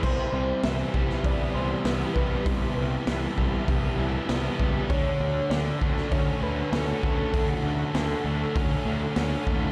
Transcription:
0.02 picked electric bass C2, distorted electric guitar C3, overdriven electric guitar C3, string machine G4 E5 B5, clean electric guitar C5, kick, crash
0.32 picked electric bass C2, distorted electric guitar G3
0.63 picked electric bass C2, overdriven electric guitar E3, distorted electric guitar B3, clean electric guitar E5, snare, open hi-hat
0.94 picked electric bass C2, overdriven electric guitar G3, distorted electric guitar G3, kick
1.10 snare
1.24 picked electric bass C2, distorted electric guitar E3, overdriven electric guitar B3, clean electric guitar D5, kick, open hi-hat
1.54 picked electric bass C2, overdriven electric guitar E3, distorted electric guitar G3, clean electric guitar C5
1.84 picked electric bass C2, overdriven electric guitar B3, distorted electric guitar E4, clean electric guitar B4, snare, open hi-hat
2.16 picked electric bass C2, overdriven electric guitar G3, distorted electric guitar B3, clean electric guitar B4, kick
2.44 picked electric bass C2, distorted electric guitar C3, overdriven electric guitar C3, string machine A5, kick, open hi-hat
2.77 picked electric bass C2, distorted electric guitar G3
3.07 picked electric bass C2, overdriven electric guitar E3, distorted electric guitar B3, snare, open hi-hat
3.38 picked electric bass C2, distorted electric guitar G3, overdriven electric guitar G3, kick
3.68 picked electric bass C2, distorted electric guitar E3, overdriven electric guitar B3, kick, open hi-hat
3.98 picked electric bass C2, overdriven electric guitar E3, distorted electric guitar G3
4.29 picked electric bass C2, overdriven electric guitar B3, distorted electric guitar E4, snare, open hi-hat
4.60 picked electric bass C#2, overdriven electric guitar G3, distorted electric guitar B3, kick
4.89 picked electric bass D2, overdriven electric guitar D3, distorted electric guitar D3, string machine A4 F#5 C#6, clean electric guitar C#5, kick, open hi-hat
5.20 picked electric bass D2, distorted electric guitar A3
5.50 picked electric bass D2, overdriven electric guitar D3, distorted electric guitar C#4, clean electric guitar D5, snare, open hi-hat
5.81 picked electric bass D2, distorted electric guitar A3, overdriven electric guitar A3, kick
5.97 snare
6.11 picked electric bass D2, distorted electric guitar D3, overdriven electric guitar C#4, clean electric guitar C#5, kick, open hi-hat
6.42 picked electric bass D2, overdriven electric guitar D3, distorted electric guitar A3, clean electric guitar B4
6.72 picked electric bass D2, overdriven electric guitar C#4, distorted electric guitar F#4, clean electric guitar A4, snare, open hi-hat
7.03 picked electric bass D2, overdriven electric guitar A3, distorted electric guitar C#4, clean electric guitar A4, kick
7.33 picked electric bass D2, distorted electric guitar D3, overdriven electric guitar D3, kick, open hi-hat
7.63 picked electric bass D2, distorted electric guitar A3
7.94 picked electric bass D2, overdriven electric guitar D3, distorted electric guitar C#4, snare, open hi-hat
8.24 picked electric bass D2, distorted electric guitar A3, overdriven electric guitar A3
8.55 picked electric bass D2, distorted electric guitar D3, overdriven electric guitar C#4, kick, open hi-hat
8.85 picked electric bass D2, overdriven electric guitar D3, distorted electric guitar A3
9.16 picked electric bass D2, overdriven electric guitar C#4, distorted electric guitar F#4, snare, open hi-hat
9.47 picked electric bass D#2, overdriven electric guitar A3, distorted electric guitar C#4, kick

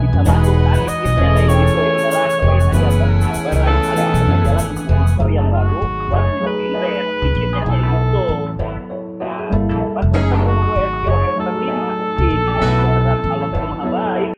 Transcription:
Already playing: tine electric piano E3 A3 B3 G#5, tonewheel organ B4 G#5
0.12 fingered electric bass F#2, muted clean electric guitar stroke
0.25 fingered electric bass E1, tine electric piano E3 G#3 D#4 F#4, clean electric guitar F#3 B3 D#4 G#4, horn section B3 D#4 G#4, cor anglais B4, tonewheel organ D#5 F#5, shaker
0.44 shaker
0.56 muted clean electric guitar stroke
0.73 clean electric guitar F#3 B3 D#4 B4, shaker
0.88 cor anglais D#5, muted fingered electric bass stroke, shaker
1.05 fingered electric bass B1, muted clean electric guitar stroke, shaker
1.17 fingered electric bass E1, tine electric piano E3 A3 C#4 G#4, clean electric guitar E3 A3 C#4 G#4, horn section C#4 E4 A4, tonewheel organ C#5
1.36 muted clean electric guitar stroke, shaker
1.48 clean electric guitar E3 A3 C#4 G#4, cor anglais C#5, shaker
1.67 muted clean electric guitar stroke, shaker
1.80 clean electric guitar E3 A3 C#4 A4
1.98 muted clean electric guitar stroke, shaker
2.11 muted clean electric guitar stroke, shaker
2.29 muted clean electric guitar stroke, shaker
2.42 fingered electric bass F1, clean electric guitar E3 A3 C#4 G#4
2.60 muted clean electric guitar stroke, shaker
2.71 fingered electric bass F#1, tine electric piano E3 A3 B3, clean electric guitar A3 B3 E4 G#4, horn section C#4 E4 G#5, tonewheel organ B4 F#5, cor anglais B4, shaker
2.75 tine electric piano G4
2.82 tine electric piano G#4
2.90 shaker
3.04 muted clean electric guitar stroke
3.21 clean electric guitar A3 B3 E4 A4, shaker
3.34 muted fingered electric bass stroke, shaker
3.52 fingered electric bass C#2, muted clean electric guitar stroke, shaker
3.65 clean electric guitar A3 B3 E4 G#4, cor anglais A4
3.83 muted clean electric guitar stroke, shaker
3.94 tine electric piano E3 A3 B3 G#5, clean electric guitar A3 B3, shaker
3.98 clean electric guitar E4 G#4
4.14 fingered electric bass B1, muted clean electric guitar stroke, shaker
4.27 fingered electric bass F#2, clean electric guitar A3 B3 E4 A4
4.45 fingered electric bass F#1, muted clean electric guitar stroke, shaker
4.58 fingered electric bass G#1, muted clean electric guitar stroke, shaker
4.76 muted clean electric guitar stroke, shaker
4.89 fingered electric bass F1, clean electric guitar A3 B3 E4 G#4
5.07 muted clean electric guitar stroke, shaker
5.17 fingered electric bass F#1, tine electric piano F#3 A3 D#4, muted clean electric guitar stroke
5.21 tine electric piano G#4
5.38 clean electric guitar F#3 A3 D#4 A4
5.52 cor anglais F#4, muted clean electric guitar stroke
5.69 muted clean electric guitar stroke
5.82 fingered electric bass G#1
6.00 muted clean electric guitar stroke
6.11 fingered electric bass F#1, clean electric guitar F#3 A3 D#4 G#4, cor anglais C#5
6.31 muted clean electric guitar stroke
6.41 tine electric piano F#3 A3 D#4 G#4, muted clean electric guitar stroke
6.46 cor anglais B4
6.73 clean electric guitar F#3 A3 D#4 G#4
6.91 muted clean electric guitar stroke
7.05 muted clean electric guitar stroke
7.22 fingered electric bass C#2, muted clean electric guitar stroke
7.35 fingered electric bass A#1
7.53 clean electric guitar F#3 A3 D#4 G#4
7.62 tine electric piano F#3, cor anglais G#4
7.66 fingered electric bass B1, tine electric piano B3 E4 A4, cor anglais A4, muted clean electric guitar stroke
7.83 clean electric guitar F#3 B3 E4 B4
7.97 muted clean electric guitar stroke
8.16 muted clean electric guitar stroke
8.29 fingered electric bass A1
8.47 muted clean electric guitar stroke
8.59 fingered electric bass G#1, clean electric guitar F#3 B3 E4 A4
8.77 muted clean electric guitar stroke
8.90 tine electric piano E4 C#5, muted clean electric guitar stroke
9.20 clean electric guitar F#3 B3 E4 A4, tine electric piano F#4 D#5
9.38 tine electric piano G#4 E5, muted clean electric guitar stroke
9.50 fingered electric bass G1, tine electric piano G3 A#3 E4 A4, muted clean electric guitar stroke
9.69 fingered electric bass A#1, clean electric guitar G3 A#3 E4 A4
9.82 muted clean electric guitar stroke
10.00 fingered electric bass F1, muted clean electric guitar stroke
10.11 fingered electric bass F#1, tine electric piano F#3 A3 D#4 G#4, horn section C#4 D#4 G#4, muted clean electric guitar stroke
10.32 clean electric guitar F#3 A3 D#4 A4
10.45 cor anglais F#4, muted clean electric guitar stroke
10.62 muted clean electric guitar stroke
10.76 fingered electric bass G#1
10.93 muted clean electric guitar stroke
11.06 fingered electric bass F#1, clean electric guitar F#3 A3 D#4 G#4, cor anglais C#5
11.25 muted clean electric guitar stroke
11.36 tine electric piano F#3 A3 D#4 F#4, cor anglais A4, muted clean electric guitar stroke
11.68 clean electric guitar F#3 A3 D#4 G#4
11.85 muted clean electric guitar stroke
11.99 muted clean electric guitar stroke
12.17 fingered electric bass C#2, muted clean electric guitar stroke
12.31 fingered electric bass A#1
12.48 clean electric guitar F#3 A3 D#4 G#4
12.59 fingered electric bass B1, tine electric piano F#3 B3 D#4 A4, horn section A3 B3 F#4, muted clean electric guitar stroke
12.68 tine electric piano E4
12.79 clean electric guitar F#3 B3 E4 B4
12.91 muted clean electric guitar stroke
13.10 muted clean electric guitar stroke
13.24 fingered electric bass A1
13.41 muted clean electric guitar stroke
13.53 fingered electric bass G#1, clean electric guitar F#3 B3 E4 A4
13.71 muted clean electric guitar stroke
13.83 tine electric piano F#3 B3 E4 A4, muted clean electric guitar stroke
14.15 clean electric guitar F#3 B3 E4 A4

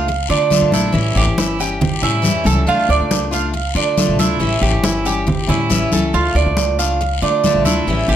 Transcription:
Already playing: upright bass C#2, cuban tres F5
0.08 muted steel-string acoustic guitar stroke, high conga, long guiro
0.29 upright bass D3, steel-string acoustic guitar A3 D4 F4, cuban tres D5, high conga
0.50 steel-string acoustic guitar D3 A3 D4 F4, high conga, short guiro
0.62 upright bass A1
0.72 upright bass A#1, steel-string acoustic guitar A3 D4 F4, cuban tres E4, high conga, short guiro
0.92 upright bass A1, steel-string acoustic guitar E3 G3 C#4 E4, high conga, long guiro
1.16 upright bass A1, cuban tres G4, high conga
1.27 upright bass G1
1.38 cuban tres E4, high conga, short guiro
1.59 steel-string acoustic guitar G3 C#4 E4, cuban tres G4, high conga, short guiro
1.81 muted steel-string acoustic guitar stroke, high conga, low conga, long guiro
2.02 upright bass A2, steel-string acoustic guitar G3 C#4 E4, cuban tres E4, high conga
2.22 steel-string acoustic guitar E3 G3 C#4 E4, high conga, short guiro
2.35 upright bass E2
2.44 upright bass C#2, steel-string acoustic guitar G3 C#4 E4, cuban tres A4, high conga, short guiro
2.67 upright bass D2, steel-string acoustic guitar A3 D4 F4, cuban tres F4, high conga, long guiro
2.89 upright bass D2, cuban tres D5, high conga
3.00 upright bass C#2
3.11 high conga, short guiro
3.31 steel-string acoustic guitar A3 D4 F4, cuban tres F5, high conga, short guiro
3.53 muted steel-string acoustic guitar stroke, high conga, long guiro
3.75 upright bass D3, steel-string acoustic guitar A3 D4 F4, cuban tres D5, high conga
3.97 steel-string acoustic guitar D3 A3 D4 F4, high conga, short guiro
4.08 upright bass A1
4.18 upright bass D2, steel-string acoustic guitar A3 D4 F4, cuban tres E4, high conga, short guiro
4.39 upright bass A1, steel-string acoustic guitar E3 G3 C#4 E4, high conga, long guiro
4.61 upright bass A1, cuban tres G4, high conga
4.73 upright bass G1
4.84 cuban tres E4, high conga, short guiro
5.05 steel-string acoustic guitar G3 C#4 E4, cuban tres G4, high conga, short guiro
5.27 muted steel-string acoustic guitar stroke, high conga, low conga, long guiro
5.47 upright bass A2, steel-string acoustic guitar G3 C#4 E4, cuban tres E4, high conga, low conga
5.70 upright bass A1, steel-string acoustic guitar E3 G3 C#4 E4, high conga, short guiro
5.92 upright bass C#2, steel-string acoustic guitar G3 C#4 E4, cuban tres A4, high conga, short guiro
6.13 upright bass D2, steel-string acoustic guitar A3 D4 F4, cuban tres F4, high conga, long guiro
6.35 upright bass D2, cuban tres D5, high conga
6.46 upright bass C#2
6.57 high conga, short guiro
6.79 steel-string acoustic guitar A3 D4 F4, cuban tres F5, high conga, short guiro
7.01 muted steel-string acoustic guitar stroke, high conga, long guiro
7.22 upright bass D3, steel-string acoustic guitar A3 D4 F4, cuban tres D5, high conga
7.44 steel-string acoustic guitar D3 A3 D4 F4, high conga, short guiro
7.55 upright bass A1
7.65 upright bass D2, steel-string acoustic guitar A3 D4 F4, cuban tres E4, high conga, short guiro
7.87 upright bass A1, steel-string acoustic guitar E3 G3 C#4 E4, high conga, long guiro
8.08 upright bass A1, cuban tres G4, high conga

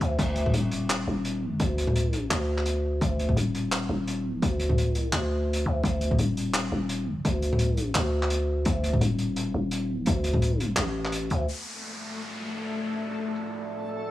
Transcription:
0.01 808-style bass D2, closed hi-hat
0.19 808-style bass D2, kick, closed hi-hat, crash
0.36 closed hi-hat
0.46 kick, mid tom
0.54 808-style bass D#1, closed hi-hat
0.72 closed hi-hat
0.89 clap, closed hi-hat
1.07 808-style bass D#1
1.25 closed hi-hat
1.60 808-style bass D2, kick, closed hi-hat
1.78 closed hi-hat
1.87 mid tom
1.96 closed hi-hat
2.13 closed hi-hat
2.31 808-style bass D2, clap, closed hi-hat
2.58 clap
2.66 closed hi-hat
3.01 808-style bass D2, kick, closed hi-hat
3.19 closed hi-hat
3.29 kick, mid tom
3.37 808-style bass D#1, closed hi-hat
3.55 closed hi-hat
3.72 clap, closed hi-hat
3.89 808-style bass D#1
4.07 closed hi-hat
4.42 808-style bass D2, kick, closed hi-hat
4.60 closed hi-hat
4.69 kick, mid tom
4.78 closed hi-hat
4.92 808-style bass C#2, closed hi-hat
5.13 808-style bass D2, clap, closed hi-hat
5.53 closed hi-hat
5.66 808-style bass D2
5.84 808-style bass D2, kick, closed hi-hat
6.01 closed hi-hat
6.11 kick, mid tom
6.19 808-style bass D#1, closed hi-hat
6.37 closed hi-hat
6.54 clap, closed hi-hat
6.72 808-style bass D#1
6.89 closed hi-hat
7.25 808-style bass D2, kick, closed hi-hat
7.42 closed hi-hat
7.53 mid tom
7.59 closed hi-hat
7.77 closed hi-hat
7.95 808-style bass D2, clap, closed hi-hat
8.23 clap
8.30 closed hi-hat
8.65 808-style bass D2, kick, closed hi-hat
8.84 closed hi-hat
8.93 kick, mid tom
9.01 808-style bass D#1, closed hi-hat
9.19 closed hi-hat
9.36 closed hi-hat
9.54 808-style bass D#1
9.71 closed hi-hat
10.06 808-style bass D2, kick, closed hi-hat
10.24 closed hi-hat
10.33 kick, mid tom
10.42 closed hi-hat
10.60 closed hi-hat
10.77 808-style bass A1, clap, closed hi-hat
11.05 clap
11.12 closed hi-hat
11.30 808-style bass D2, closed hi-hat
11.48 analog synth pad A3 F4 D5, synth texture A3 A4, downlifter
11.93 shaker
12.64 shaker
13.36 shaker

